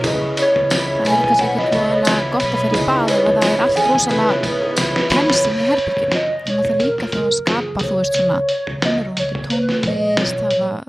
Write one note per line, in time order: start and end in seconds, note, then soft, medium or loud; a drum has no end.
0.00 0.31 C#2 loud
0.00 0.37 B3 medium
0.00 0.11 D#4 medium
0.00 2.69 E4 medium
0.00 2.70 G#4 medium
0.00 0.12 A#4 medium
0.00 ride medium
0.04 2.72 C#3 medium
0.04 2.71 B4 medium
0.04 2.71 D#5 medium
0.04 kick loud
0.04 tambourine medium
0.37 1.04 B3 medium
0.37 0.56 C#5 medium
0.37 ride medium
0.37 tambourine soft
0.41 1.03 C#5 loud
0.56 0.95 C#2 loud
0.56 kick medium
0.70 1.39 E4 medium
0.70 snare loud
0.70 ride medium
0.70 tambourine medium
1.05 1.59 B1 medium
1.05 1.71 B3 medium
1.05 1.38 B4 medium
1.05 1.42 G#5 loud
1.05 ride medium
1.05 tambourine soft
1.24 kick medium
1.38 2.06 E4 medium
1.38 1.57 C#5 medium
1.38 1.60 F#5 loud
1.38 kick medium
1.38 ride medium
1.38 tambourine soft
1.58 2.09 D#5 loud
1.58 snare soft
1.72 2.00 C#2 loud
1.72 3.06 B3 medium
1.72 kick loud
1.72 ride medium
1.72 tambourine soft
1.91 2.06 C#5 medium
2.05 2.34 C#2 loud
2.05 3.40 E4 medium
2.05 2.59 C#5 medium
2.05 snare loud
2.05 ride medium
2.05 tambourine medium
2.40 2.68 B1 medium
2.40 5.09 B4 medium
2.40 ride medium
2.40 tambourine soft
2.71 3.01 C#2 loud
2.71 5.44 C#3 medium
2.71 2.80 D#4 medium
2.71 5.40 G#4 medium
2.71 5.40 B4 medium
2.71 kick loud
2.71 ride medium
2.75 5.42 E4 medium
2.75 5.42 D#5 medium
2.75 tambourine medium
3.07 3.74 B3 medium
3.07 3.26 B4 medium
3.07 3.77 C#5 loud
3.07 ride medium
3.07 tambourine soft
3.26 3.66 C#2 loud
3.26 kick medium
3.40 4.08 E4 medium
3.40 snare loud
3.40 ride medium
3.40 tambourine medium
3.75 4.11 E2 loud
3.75 4.42 B3 medium
3.75 4.08 G#4 medium
3.75 4.09 G#5 loud
3.75 ride medium
3.75 tambourine soft
3.95 kick medium
4.08 4.43 C#3 loud
4.08 4.76 E4 medium
4.08 4.74 B4 medium
4.08 ride medium
4.08 tambourine soft
4.28 4.42 C#5 medium
4.28 snare soft
4.43 4.70 G#2 medium
4.43 5.52 B3 medium
4.43 kick medium
4.43 ride medium
4.43 tambourine soft
4.61 4.93 B4 medium
4.76 4.92 C#2 loud
4.76 6.02 E4 medium
4.76 snare medium
4.76 ride medium
4.76 tambourine medium
4.96 snare medium
5.10 5.26 D#2 loud
5.10 5.52 B4 medium
5.10 5.76 C#5 loud
5.10 snare loud
5.10 open hi-hat medium
5.10 ride medium
5.10 tambourine soft
5.29 5.41 C#2 medium
5.29 snare loud
5.45 5.72 F#1 medium
5.45 kick loud
5.45 closed hi-hat medium
5.45 crash medium
5.78 6.11 C#5 medium
5.78 closed hi-hat medium
5.97 6.36 F#1 medium
5.97 kick medium
6.12 6.51 D#5 loud
6.12 snare medium
6.12 closed hi-hat medium
6.45 7.00 E1 medium
6.45 6.84 C#5 loud
6.45 closed hi-hat medium
6.65 kick medium
6.80 7.51 A#4 loud
6.80 kick medium
6.80 closed hi-hat medium
6.98 snare soft
7.12 7.40 F#1 medium
7.12 kick medium
7.12 closed hi-hat medium
7.47 7.74 F#1 medium
7.47 7.84 G#4 medium
7.47 snare loud
7.47 closed hi-hat medium
7.79 8.08 C#2 medium
7.79 8.50 C#5 loud
7.79 kick medium
7.79 closed hi-hat medium
8.14 8.42 C#2 loud
8.14 closed hi-hat medium
8.49 8.82 C#5 loud
8.49 closed hi-hat medium
8.67 9.06 C#2 medium
8.67 kick medium
8.82 8.99 D#5 loud
8.82 snare medium
8.82 closed hi-hat medium
9.16 9.71 C#2 medium
9.16 9.49 C#5 medium
9.16 closed hi-hat medium
9.35 kick medium
9.50 9.89 B4 medium
9.50 closed hi-hat medium
9.69 snare soft
9.83 10.11 A#1 medium
9.83 kick medium
9.83 closed hi-hat medium
9.87 10.22 D#5 medium
10.17 10.45 B1 medium
10.17 10.72 C#5 medium
10.17 snare loud
10.17 closed hi-hat medium
10.51 10.79 A#1 medium
10.51 closed hi-hat medium